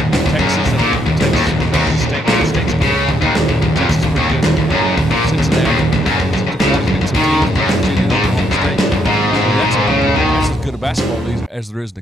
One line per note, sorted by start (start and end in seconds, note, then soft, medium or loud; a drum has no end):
0.00 0.11 D#1 medium
0.00 0.11 D#2 medium
0.12 0.25 D#1 medium
0.12 0.25 D#2 medium
0.12 snare loud
0.12 open hi-hat medium
0.26 0.38 D#1 medium
0.26 0.39 D#2 medium
0.26 kick medium
0.39 0.64 F#1 medium
0.39 0.65 F#2 loud
0.39 kick loud
0.66 0.78 D#1 medium
0.66 0.79 D#2 medium
0.66 kick medium
0.66 open hi-hat medium
0.79 0.92 A#1 medium
0.79 0.92 A#2 medium
0.79 kick medium
0.93 1.06 D#1 medium
0.93 1.05 D#2 medium
0.93 kick medium
1.06 1.19 D#1 medium
1.06 1.19 D#2 medium
1.06 kick medium
1.20 1.33 D#1 medium
1.20 1.32 D#2 medium
1.20 snare loud
1.20 open hi-hat medium
1.33 1.46 D#1 loud
1.33 1.46 D#2 medium
1.33 kick loud
1.47 1.59 D#1 medium
1.47 1.60 D#2 medium
1.47 kick medium
1.60 1.73 D#1 medium
1.60 1.73 D#2 medium
1.60 kick medium
1.60 snare soft
1.74 1.86 D#1 medium
1.74 1.87 D#2 loud
1.74 kick medium
1.74 crash loud
1.87 2.00 D#1 medium
1.87 2.00 D#2 medium
1.87 kick medium
2.00 2.13 D#1 medium
2.00 2.13 D#2 medium
2.00 kick medium
2.13 muted overdriven electric guitar stroke medium
2.13 muted fingered electric bass stroke soft
2.13 muted distorted electric guitar stroke medium
2.28 2.40 A#1 loud
2.28 2.40 A#2 loud
2.28 snare loud
2.28 open hi-hat medium
2.41 2.54 D#1 medium
2.41 2.54 D#2 medium
2.41 kick medium
2.55 2.67 D#1 medium
2.55 2.66 D#2 medium
2.55 kick medium
2.68 2.81 D#1 medium
2.68 2.82 D#2 medium
2.68 kick medium
2.81 3.07 C#2 loud
2.81 3.08 C#3 loud
2.81 kick loud
2.81 open hi-hat medium
3.08 3.21 D#1 medium
3.08 3.20 D#2 medium
3.08 kick medium
3.21 3.33 D#1 loud
3.21 3.33 D#2 medium
3.21 kick medium
3.34 3.48 D#1 medium
3.34 3.47 D#2 medium
3.34 snare loud
3.34 open hi-hat medium
3.48 3.62 D#1 medium
3.48 3.61 D#2 medium
3.48 kick medium
3.62 3.75 D#1 medium
3.62 3.75 D#2 medium
3.62 kick loud
3.75 3.89 F1 loud
3.75 3.89 F2 loud
3.75 kick medium
3.75 snare soft
3.89 4.02 D#1 medium
3.89 4.02 D#2 medium
3.89 kick loud
3.89 open hi-hat medium
4.03 4.16 D#1 medium
4.03 4.16 D#2 medium
4.03 kick medium
4.16 4.29 D#1 loud
4.16 4.29 D#2 loud
4.16 kick medium
4.30 4.43 D#1 medium
4.30 4.43 D#2 medium
4.30 kick medium
4.43 4.57 D#1 medium
4.43 4.57 D#2 medium
4.43 snare loud
4.43 open hi-hat medium
4.57 4.70 D#1 medium
4.57 4.71 D#2 medium
4.57 kick loud
4.70 4.96 F#1 loud
4.70 4.97 F#2 loud
4.70 kick medium
4.97 5.10 D#1 medium
4.97 5.11 D#2 medium
4.97 kick loud
4.97 open hi-hat medium
5.11 5.24 A#1 medium
5.11 5.24 A#2 medium
5.11 kick medium
5.24 5.37 D#1 medium
5.24 5.38 D#2 medium
5.24 kick medium
5.38 5.51 D#1 medium
5.38 5.51 D#2 medium
5.38 kick medium
5.52 5.65 D#1 medium
5.52 5.65 D#2 medium
5.52 snare loud
5.52 open hi-hat medium
5.65 5.79 D#1 loud
5.65 5.78 D#2 loud
5.65 kick loud
5.79 5.92 D#1 medium
5.79 5.91 D#2 medium
5.79 kick medium
5.93 6.06 D#1 medium
5.93 6.05 D#2 medium
5.93 kick loud
5.93 snare soft
6.06 6.19 F#1 loud
6.06 6.19 F#2 loud
6.06 kick loud
6.06 open hi-hat medium
6.20 6.33 F#1 medium
6.20 6.32 F#2 medium
6.20 kick medium
6.33 6.46 F#1 medium
6.33 6.46 F#2 medium
6.33 kick medium
6.47 muted distorted electric guitar stroke medium
6.47 muted fingered electric bass stroke soft
6.47 muted overdriven electric guitar stroke medium
6.60 6.73 C#2 loud
6.60 6.73 C#3 loud
6.60 snare loud
6.60 open hi-hat medium
6.74 6.87 F#1 medium
6.74 6.86 F#2 medium
6.74 kick loud
6.87 7.00 F#1 medium
6.87 7.00 F#2 medium
6.87 kick medium
7.01 7.14 F#1 medium
7.01 7.15 F#2 medium
7.01 kick medium
7.15 7.40 D#2 loud
7.15 7.41 D#3 loud
7.15 kick loud
7.15 open hi-hat medium
7.42 7.55 F#1 medium
7.42 7.55 F#2 medium
7.42 kick loud
7.55 7.68 F#1 loud
7.55 7.69 F#2 medium
7.55 kick medium
7.69 7.82 F#1 medium
7.69 7.82 F#2 medium
7.69 snare loud
7.69 open hi-hat medium
7.83 7.96 F#1 medium
7.83 7.96 F#2 medium
7.83 kick medium
7.97 8.10 F#1 medium
7.97 8.11 F#2 medium
7.97 kick medium
8.10 8.23 G#1 loud
8.10 8.23 G#2 loud
8.10 kick medium
8.24 8.37 F#1 medium
8.24 8.37 F#2 medium
8.24 kick loud
8.24 open hi-hat medium
8.37 8.50 F#1 medium
8.37 8.50 F#2 medium
8.37 kick medium
8.51 8.64 F#1 medium
8.51 8.63 F#2 loud
8.51 kick medium
8.64 8.78 F#1 medium
8.64 8.77 F#2 medium
8.64 kick medium
8.78 8.91 F#1 medium
8.78 8.91 F#2 medium
8.78 snare loud
8.78 open hi-hat medium
8.92 9.05 F#1 medium
8.92 9.06 F#2 medium
8.92 kick loud
9.05 9.31 G#1 loud
9.05 9.32 G#2 loud
9.05 kick medium
9.33 9.59 G#1 loud
9.33 9.60 G#2 loud
9.33 snare medium
9.61 9.73 G#1 loud
9.61 9.73 G#2 medium
9.61 high tom medium
9.74 9.86 G#1 medium
9.74 9.87 G#2 medium
9.87 10.13 C#2 loud
9.87 10.15 C#3 loud
9.87 mid tom medium
10.02 mid tom medium
10.16 10.41 D#2 medium
10.16 10.42 D#3 loud
10.16 floor tom loud
10.29 floor tom medium
10.42 10.55 D#1 medium
10.42 kick medium
10.42 open hi-hat medium
10.56 10.69 D#1 medium
10.70 muted fingered electric bass stroke soft
10.84 10.97 D#1 medium
10.98 11.11 F1 medium
10.98 snare loud
10.98 open hi-hat medium
11.12 11.24 D#1 medium
11.25 11.38 D#1 medium
11.39 11.46 D#1 medium